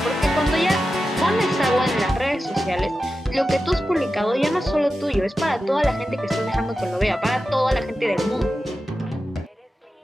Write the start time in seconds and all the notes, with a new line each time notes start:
Already playing: C5 E5
0.00 E3 A3 C4 E4, open hi-hat
0.11 shaker
0.22 F#2 C#3 F#3 A3 C#4 F#4 C#5 A5, kick, open hi-hat, shaker
0.35 shaker
0.46 F#2 C#3 F#3 A3 C#4 F#4, kick, open hi-hat, shaker
0.58 snare, shaker
0.70 F#2 C#3 F#3 A3 C#4 F#4, snare, open hi-hat, shaker
0.93 F#2 C#3 F#3 A3 C#4 F#4, open hi-hat, shaker
1.05 snare, shaker
1.16 F#2 C#3 F#3 A3 C#4 F#4, snare, shaker
1.29 shaker
1.39 F#2 C#3 F#3 A3 C#4 F#4, snare, shaker
1.51 snare, shaker
1.62 F#2 C#3 F#3 A3 C#4 F#4, snare, shaker
1.76 shaker
1.86 D#2 F#2 C#3 F#3 A3 C#4 F#4, snare, shaker
1.98 snare
2.08 E2 G5, kick, open hi-hat
2.33 E3
2.45 F#5, snare
2.54 E2 G5, snare, open hi-hat
2.77 E3 A5, kick
3.00 E2 G5, open hi-hat
3.26 E3, kick
3.37 F#5
3.49 F#2, snare, open hi-hat
3.72 G2 E5, kick
3.95 G2 D5, open hi-hat
4.20 G3
4.31 C5
4.41 G2 B4, snare, open hi-hat
4.66 G3 D5, kick
4.89 G2, open hi-hat
5.14 G3, kick
5.37 G2, snare, open hi-hat
5.61 G3
5.83 A2 E5, kick, open hi-hat
6.07 A2
6.18 D5
6.30 A2 E5, snare, open hi-hat
6.47 A5
6.52 A2 G5, kick
6.76 A2 F#5, open hi-hat
7.01 A2, kick
7.11 E5
7.24 A2, snare, open hi-hat
7.46 A2 D5
7.69 D2 C5, kick, open hi-hat
7.95 D3
8.05 B4
8.17 D2 A4, snare, open hi-hat
8.41 D3 C5, kick
8.65 D2, snare
8.88 A2, high tom
9.00 high tom
9.12 F#2, mid tom
9.36 E2, floor tom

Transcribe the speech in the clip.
Porque cuando ya pones algo en las redes sociales, lo que tú has publicado ya no es solo tuyo, es para toda la gente que estás dejando que lo vea, para toda la gente del mundo.